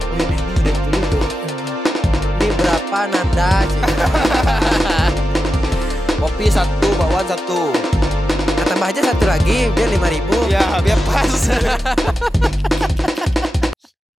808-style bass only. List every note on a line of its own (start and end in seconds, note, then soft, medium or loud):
0.00 0.55 D1 loud
0.56 1.29 G1 loud
2.04 2.76 G1 loud
3.33 3.49 G1 loud
3.51 4.26 G1 loud
4.25 4.41 A#1 medium
4.43 4.82 G1 medium
4.80 4.97 D1 medium
4.98 5.71 G1 loud
5.72 6.44 D1 loud
6.46 7.18 G1 loud
7.93 8.65 G1 loud
9.22 9.38 G1 loud
9.40 10.34 G1 loud
10.32 10.77 D2 loud
10.87 11.60 G1 loud
11.61 12.33 D1 loud
12.34 13.07 G1 loud